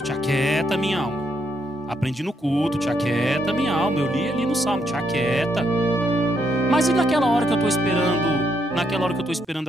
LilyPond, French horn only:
\new Staff \with { instrumentName = "French horn" } { \time 3/4 \key g \minor \tempo 4 = 76 g'4 fis'4. r8 | bes'2. | bes'4 bes'4 g'4 | g'2 g'8 r8 | }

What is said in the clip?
te aquieta, minha alma. Aprendi no culto, te aquieta, minha alma. Eu li ali no Salmo, te aquieta. Mas e naquela hora que eu estou esperando, naquela hora que eu estou esperando